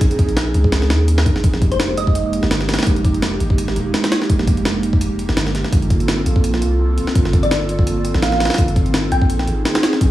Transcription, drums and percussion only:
0.01 kick, closed hi-hat
0.11 closed hi-hat
0.19 kick, closed hi-hat
0.29 closed hi-hat
0.37 snare, closed hi-hat
0.54 closed hi-hat
0.64 kick
0.72 snare, closed hi-hat
0.82 snare
0.90 snare, closed hi-hat
1.08 closed hi-hat
1.18 snare
1.26 kick, closed hi-hat
1.36 snare
1.44 kick, closed hi-hat
1.54 snare
1.62 kick, closed hi-hat
1.72 closed hi-hat
1.80 snare, closed hi-hat
1.97 closed hi-hat
2.07 kick
2.15 closed hi-hat
2.33 closed hi-hat
2.43 snare
2.51 snare, closed hi-hat
2.61 snare
2.69 snare, closed hi-hat
2.74 snare, closed hi-hat
2.79 snare, closed hi-hat
2.83 snare, closed hi-hat
2.87 kick, closed hi-hat
2.96 closed hi-hat
3.05 kick, closed hi-hat
3.14 closed hi-hat
3.22 snare, closed hi-hat
3.40 closed hi-hat
3.50 kick
3.58 closed hi-hat
3.68 snare
3.76 closed hi-hat
3.94 snare, closed hi-hat
4.04 snare, closed hi-hat
4.12 snare, closed hi-hat
4.22 snare
4.30 kick, closed hi-hat
4.39 snare
4.47 kick, closed hi-hat
4.57 closed hi-hat
4.65 snare, closed hi-hat
4.83 closed hi-hat
4.93 kick
5.01 closed hi-hat
5.19 closed hi-hat
5.29 snare
5.37 snare, closed hi-hat
5.47 snare
5.55 snare, closed hi-hat
5.64 snare
5.73 kick, closed hi-hat
5.82 closed hi-hat
5.90 kick, closed hi-hat
6.00 closed hi-hat
6.08 snare, closed hi-hat
6.26 closed hi-hat
6.36 kick
6.44 closed hi-hat
6.54 snare
6.62 closed hi-hat
6.98 closed hi-hat
7.07 snare
7.15 kick, closed hi-hat
7.25 snare
7.33 kick, closed hi-hat
7.43 closed hi-hat
7.51 snare, closed hi-hat
7.69 closed hi-hat
7.79 kick
7.87 closed hi-hat
8.05 closed hi-hat
8.14 snare
8.22 snare, closed hi-hat
8.32 snare
8.40 snare, closed hi-hat
8.45 snare, closed hi-hat
8.50 snare, closed hi-hat
8.54 snare, closed hi-hat
8.58 kick, closed hi-hat
8.68 closed hi-hat
8.76 kick, closed hi-hat
8.86 closed hi-hat
8.94 snare, closed hi-hat
9.12 closed hi-hat
9.22 kick
9.30 closed hi-hat
9.39 snare
9.47 closed hi-hat
9.65 snare, closed hi-hat
9.75 snare, closed hi-hat
9.83 snare, closed hi-hat
9.93 snare
10.01 kick, closed hi-hat

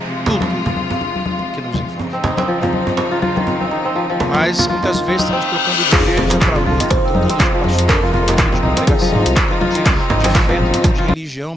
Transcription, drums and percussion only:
0.26 djembe slap, muted conga, djembe tone, low conga
0.40 djembe slap, high conga
0.65 muted conga, djembe tone, low conga
0.76 high conga
0.90 djembe tone
1.01 muted conga, high conga
1.16 high conga
1.26 high conga
1.39 muted conga
1.74 muted conga, high conga, low conga
1.99 djembe tone
2.24 djembe slap, muted conga, djembe tone, low conga
2.37 djembe slap, high conga
2.62 muted conga, djembe tone, low conga
2.73 high conga
2.87 djembe tone
2.97 djembe slap, muted conga
3.22 high conga
3.36 muted conga, high conga
3.47 djembe tone
3.61 high conga
3.71 muted conga
4.20 djembe slap, muted conga, djembe tone, low conga
4.34 djembe slap, high conga
4.59 muted conga, djembe tone, low conga
4.69 high conga
4.83 djembe tone
4.94 muted conga, high conga
5.08 high conga
5.19 high conga
5.32 muted conga
5.92 kick, clap, closed hi-hat, crash, djembe tone
6.17 muted conga, djembe slap, djembe tone, low conga
6.30 closed hi-hat, djembe slap, high conga
6.41 kick, clap, closed hi-hat, mid tom
6.55 muted conga, djembe tone, low conga
6.66 mid tom, high conga
6.80 closed hi-hat, djembe tone
6.90 kick, closed hi-hat, mid tom, djembe slap, muted conga
7.15 high conga
7.30 closed hi-hat, muted conga
7.39 kick, clap, closed hi-hat, djembe tone
7.64 muted conga, high conga
7.79 closed hi-hat
7.89 kick, clap, closed hi-hat
8.13 muted conga, djembe tone, low conga
8.28 closed hi-hat, djembe slap
8.38 kick, clap, closed hi-hat, mid tom
8.52 muted conga, djembe tone, low conga
8.63 mid tom, high conga
8.77 closed hi-hat, djembe tone
8.87 kick, closed hi-hat, muted conga
9.02 high conga
9.12 mid tom, high conga
9.26 closed hi-hat, muted conga
9.36 kick, clap, closed hi-hat
9.61 muted conga, high conga, low conga
9.75 closed hi-hat
9.86 kick, clap, closed hi-hat, djembe tone
10.10 djembe slap, muted conga, djembe tone, low conga
10.24 closed hi-hat, djembe slap, high conga
10.35 kick, clap, closed hi-hat, mid tom
10.49 muted conga, djembe tone, low conga
10.60 mid tom, high conga
10.74 closed hi-hat, djembe tone
10.84 kick, closed hi-hat, mid tom, djembe slap, muted conga
11.08 high conga

